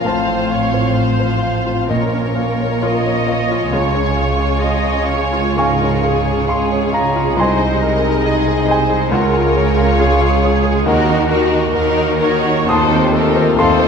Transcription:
Already playing: french horn section F3, violin section F4 F5
0.05 double bass section A1, grand piano A2 C5 F5 A5, cello section A2, french horn section C4, viola section C5, violin section C5
0.27 grand piano C4
0.50 viola section C#5, grand piano F5
0.74 grand piano C5
0.96 viola section C5, grand piano F5
1.20 grand piano C5
1.43 grand piano F5
1.67 grand piano F4
1.88 double bass section A#1, grand piano A#2 D#5, cello section A#2, timpani A#2, french horn section F3 C#4, violin section F4 A#4 C#5, viola section A#4
2.13 grand piano C#4
2.36 grand piano F5
2.60 grand piano C#5
2.81 grand piano F4 A#4 C#5 F5, viola section D#5
3.05 grand piano C#5
3.27 grand piano D#5 F5
3.52 grand piano F4
3.70 double bass section C#2, grand piano C#2 G#4 C#5 F5, cello section C#3, french horn section G#3, violin section G#4, viola section C#5
3.95 grand piano C#4
4.16 grand piano F5
4.38 grand piano C#5
4.60 viola section D#5, grand piano F5
4.83 grand piano C#5
5.08 viola section C#5, grand piano F5
5.33 grand piano F4
5.57 grand piano G#2 F5 G#5 C#6, viola section A#4
5.81 grand piano C#4
6.03 viola section G#4, grand piano F5
6.26 grand piano C#5
6.48 viola section G#4, grand piano F5 C6
6.71 grand piano C#5
6.93 grand piano F5 A#5
7.16 grand piano F4
7.37 grand piano C2 D#5 G#5 C6, double bass section C2, cello section C3, violin section D#4 D#5, french horn section D#4, viola section C5
7.59 grand piano D#4
7.81 viola section A#4, grand piano D#5
8.03 grand piano G#4
8.25 viola section G#4, grand piano D#5
8.48 grand piano G#4
8.68 viola section C5, grand piano D#5 G#5
8.90 grand piano G#4
9.11 double bass section C#2, grand piano C#2 F#5, cello section C#3, french horn section G#3 F4, violin section F4 G#4 C#5, viola section A#4
9.33 grand piano F4
9.55 grand piano C#5
9.77 grand piano F5
9.98 viola section G#4, grand piano G#4 C#5 F5
10.21 grand piano F5
10.43 grand piano C#5
10.65 grand piano G#4
10.85 double bass section D#2, grand piano D#2 A#4 D#5 F#5, cello section D#3, french horn section A#3 F#4, violin section D#4 F#4 A#4, viola section F#4
11.09 grand piano D#4
11.28 violin section D#4 F#4 A#4, grand piano A#4
11.52 grand piano D#5
11.72 double bass section D#2, cello section D#3, violin section D#4 F#4 A#4, grand piano A#4, viola section A#4
11.97 grand piano D#5
12.18 violin section A#4, grand piano A#4, viola section C#5
12.23 violin section D#4 F#4
12.44 grand piano F#4
12.66 grand piano D#2 A5 D#6, double bass section D#2, cello section D#3, french horn section A3 F4, violin section A4, viola section C5
12.70 violin section C4 F4, grand piano C6
12.90 grand piano C4
13.12 violin section C4 F4 A4, grand piano A4, viola section A#4
13.36 grand piano C5
13.56 double bass section D#2, cello section D#3, violin section C4 F4 A4, grand piano A4 C6, viola section C5
13.60 grand piano F5 A5
13.79 grand piano C5

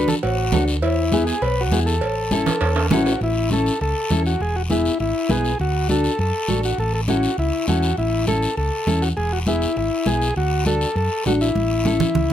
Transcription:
Already playing: fingered electric bass D2, nylon-string guitar D4 F#4 A4
0.08 transistor combo organ A4, low conga, short guiro
0.23 fingered electric bass A1, transistor combo organ F#4, cowbell, high conga, long guiro
0.52 fingered electric bass D2, nylon-string guitar D4 F#4 A4, high conga, low conga, low timbale, short guiro
0.68 short guiro
0.82 fingered electric bass E2, transistor combo organ E4, cowbell, high conga, long guiro
1.12 nylon-string guitar B3 E4 G#4, high conga, short guiro
1.27 transistor combo organ G#4, short guiro
1.42 fingered electric bass B1, transistor combo organ B4, cowbell, high conga, long guiro
1.61 transistor combo organ F#4
1.71 fingered electric bass E2, nylon-string guitar B3 E4 G#4, high conga, short guiro
1.86 transistor combo organ A4, short guiro
2.01 fingered electric bass A1, cowbell, high conga, long guiro
2.31 nylon-string guitar C#4 E4 A4, high conga, short guiro
2.46 low conga, high timbale, short guiro
2.61 fingered electric bass E2, cowbell, high conga, high timbale, long guiro
2.76 high timbale
2.91 fingered electric bass A1, nylon-string guitar C#4 E4 A4, transistor combo organ F#4, high conga, low conga, low timbale, short guiro
3.06 low timbale, short guiro
3.21 fingered electric bass A1, transistor combo organ E4, high conga, long guiro
3.51 nylon-string guitar C#4 E4 A4, transistor combo organ A4, high conga, short guiro
3.66 short guiro
3.81 fingered electric bass C#2, transistor combo organ A4, high conga, long guiro
4.11 fingered electric bass E2, nylon-string guitar C#4 E4 A4, high conga, short guiro
4.26 transistor combo organ F#4, short guiro
4.40 fingered electric bass E1, transistor combo organ G#4, high conga, long guiro
4.56 transistor combo organ F#4
4.69 nylon-string guitar B3 E4 G#4, transistor combo organ E4, high conga, short guiro
4.85 short guiro
5.00 fingered electric bass G#1, transistor combo organ E4, high conga, long guiro
5.29 fingered electric bass B1, nylon-string guitar B3 E4 B4, transistor combo organ G#4, high conga, short guiro
5.45 short guiro
5.59 fingered electric bass D2, transistor combo organ F#4, high conga, long guiro
5.89 nylon-string guitar D4 F#4 A4, transistor combo organ A4, high conga, short guiro
6.04 short guiro
6.19 fingered electric bass F#2, transistor combo organ A4, high conga, long guiro
6.48 fingered electric bass A1, nylon-string guitar D4 F#4 A4, high conga, short guiro
6.63 transistor combo organ F#4, short guiro
6.78 fingered electric bass A1, transistor combo organ A4, high conga, long guiro
6.95 transistor combo organ A4
7.08 nylon-string guitar C#4 E4 A4, transistor combo organ F#4, high conga, short guiro
7.23 short guiro
7.38 fingered electric bass C#2, transistor combo organ E4, high conga, long guiro
7.68 fingered electric bass E2, nylon-string guitar C#4 E4 A4, transistor combo organ F#4, high conga, short guiro
7.82 short guiro
7.97 fingered electric bass A1, transistor combo organ E4, high conga, long guiro
8.27 nylon-string guitar C#4 E4 A4, transistor combo organ A4, high conga, short guiro
8.42 short guiro
8.57 fingered electric bass C#2, transistor combo organ A4, high conga, long guiro
8.87 fingered electric bass E2, nylon-string guitar C#4 E4 A4, high conga, short guiro
9.02 transistor combo organ F#4, short guiro
9.17 fingered electric bass E1, transistor combo organ G#4, high conga, long guiro
9.33 transistor combo organ F#4
9.46 nylon-string guitar B3 E4 G#4, transistor combo organ E4, high conga, short guiro
9.62 short guiro
9.76 fingered electric bass G#1, transistor combo organ E4, high conga, long guiro
10.06 fingered electric bass B1, nylon-string guitar B3 E4 G#4, transistor combo organ G#4, high conga, short guiro
10.22 short guiro
10.36 fingered electric bass D2, transistor combo organ F#4, high conga, long guiro
10.66 nylon-string guitar D4 F#4 A4, transistor combo organ A4, high conga, short guiro
10.81 short guiro
10.96 fingered electric bass F#2, transistor combo organ A4, high conga, long guiro
11.26 fingered electric bass A1, nylon-string guitar D4 F#4 A4, transistor combo organ F#4, high conga, short guiro
11.41 transistor combo organ E4, short guiro
11.55 fingered electric bass A1, high conga, long guiro
11.85 nylon-string guitar C#4 E4 A4, high conga, short guiro
12.00 low conga, short guiro
12.15 fingered electric bass C#2, low conga, long guiro

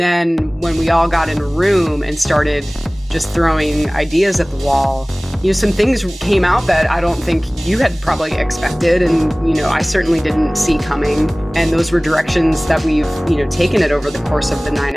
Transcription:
0.38 analog synth bass G#1, kick
0.62 open hi-hat
0.76 analog synth bass D#1
0.87 kick
1.12 analog synth bass G#1, open hi-hat
1.26 analog synth bass G#1
1.37 kick
1.62 open hi-hat
1.87 kick
2.11 open hi-hat
2.25 analog synth bass C#2
2.36 analog synth bass G#1, kick
2.62 open hi-hat
2.74 analog synth bass D#1
2.86 kick
3.10 analog synth bass G#1, open hi-hat
3.24 analog synth bass G#1
3.35 kick
3.60 open hi-hat
3.85 kick
4.10 open hi-hat
4.34 analog synth bass F#1, kick
4.59 open hi-hat
4.73 analog synth bass C#2
4.84 kick
5.09 analog synth bass F#1, open hi-hat
5.23 analog synth bass F#1
5.34 kick
5.58 open hi-hat
5.83 kick
6.08 open hi-hat
6.22 analog synth bass A#1
6.33 analog synth bass B1, kick
6.58 open hi-hat
6.71 analog synth bass F#1
6.83 kick
7.07 analog synth bass B1, open hi-hat
7.21 analog synth bass B1
7.32 kick
7.57 open hi-hat
7.82 kick
8.06 analog synth bass D#2, open hi-hat
8.31 analog synth bass G#1, tine electric piano D#3 G#3 B3 F#4, kick, closed hi-hat
8.57 open hi-hat
8.70 analog synth bass D#1, closed hi-hat
8.81 kick, snare, closed hi-hat
9.04 analog synth bass G#1, tine electric piano D#3 G#3 B3 F#4, open hi-hat
9.19 analog synth bass G#1, closed hi-hat
9.31 kick, closed hi-hat
9.55 open hi-hat
9.69 closed hi-hat
9.80 kick, snare, closed hi-hat
10.05 open hi-hat
10.18 analog synth bass C#2, closed hi-hat
10.29 analog synth bass G#1, tine electric piano D#3 G#3 B3 F#4, kick, closed hi-hat
10.55 open hi-hat
10.68 analog synth bass D#1, closed hi-hat
10.79 kick, snare, closed hi-hat
11.03 analog synth bass G#1, tine electric piano D#3 G#3 B3 F#4, open hi-hat
11.17 analog synth bass G#1, closed hi-hat
11.29 kick, closed hi-hat
11.54 open hi-hat
11.68 closed hi-hat
11.78 kick, snare, closed hi-hat
12.03 open hi-hat
12.17 closed hi-hat
12.27 analog synth bass F#1, tine electric piano D#3 A#3 C#4 F#4, kick, closed hi-hat
12.52 open hi-hat
12.66 analog synth bass C#2, closed hi-hat
12.77 kick, snare, closed hi-hat
13.01 analog synth bass F#1, tine electric piano D#3 A#3 C#4 F#4, open hi-hat
13.16 analog synth bass F#1, closed hi-hat
13.27 kick, closed hi-hat
13.52 open hi-hat
13.65 closed hi-hat
13.76 kick, snare, closed hi-hat
14.02 open hi-hat
14.15 analog synth bass A#1, closed hi-hat
14.25 analog synth bass B1, tine electric piano D#3 B3 C#4 G#4, kick, closed hi-hat
14.51 open hi-hat
14.65 analog synth bass F#1, closed hi-hat
14.76 kick, snare, closed hi-hat

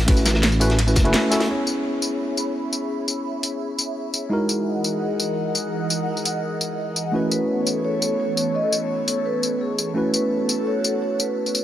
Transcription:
0.06 detuned saw bass A1, tine electric piano A3 C#4 E4 F#4 B4, kick, closed hi-hat, ride
0.17 closed hi-hat, tambourine
0.26 snare, closed hi-hat, tambourine
0.34 snare
0.43 snare, closed hi-hat, ride
0.52 tambourine
0.60 tine electric piano A3 C#4 E4 F#4 B4, closed hi-hat, open hi-hat, tambourine
0.70 snare, closed hi-hat
0.79 snare, closed hi-hat, ride
0.86 tine electric piano A3 C#4 E4 F#4 B4, tambourine
0.96 detuned saw bass F#1, kick, snare, closed hi-hat, tambourine
1.04 tine electric piano A3 C#4 E4 F#4 B4, closed hi-hat
1.13 snare, closed hi-hat, ride
1.30 tine electric piano A3 C#4 E4 F#4 A4, snare, closed hi-hat, tambourine
1.40 snare, closed hi-hat
1.47 tine electric piano B3 C#4 E4 G#4 C#5, analog synth pad G#4 C#5 E5 B5
1.67 tambourine
2.02 tambourine
2.37 tambourine
2.73 tambourine
3.08 tambourine
3.43 open hi-hat, tambourine
3.79 tambourine
4.14 tambourine
4.29 analog synth pad E3 A#4 D#5 F#5, tine electric piano G#3 D#4 E4 F#4 A#4
4.49 tambourine
4.84 tambourine
5.20 tambourine
5.55 tambourine
5.90 tambourine
6.17 tambourine
6.25 open hi-hat, tambourine
6.61 tambourine
6.96 tambourine
7.12 tine electric piano A3 C#4 E4 F#4 B4, analog synth pad B3 A4 C#5
7.31 vibraphone B4, tambourine
7.67 tambourine
7.85 vibraphone C#5
8.02 tambourine
8.20 vibraphone C#5
8.37 tambourine
8.55 vibraphone D#5
8.73 vibraphone C#5, tambourine
9.08 vibraphone C#5, open hi-hat, tambourine
9.26 vibraphone B4
9.43 tambourine
9.61 vibraphone G#4
9.78 tambourine
9.94 tine electric piano A3 C#4 E4 F#4 B4, analog synth pad F#4 A4
10.14 vibraphone B4, tambourine
10.49 tambourine
10.67 vibraphone C#5
10.84 tambourine
11.02 vibraphone C#5
11.20 vibraphone B4, tambourine
11.46 tambourine
11.55 tambourine

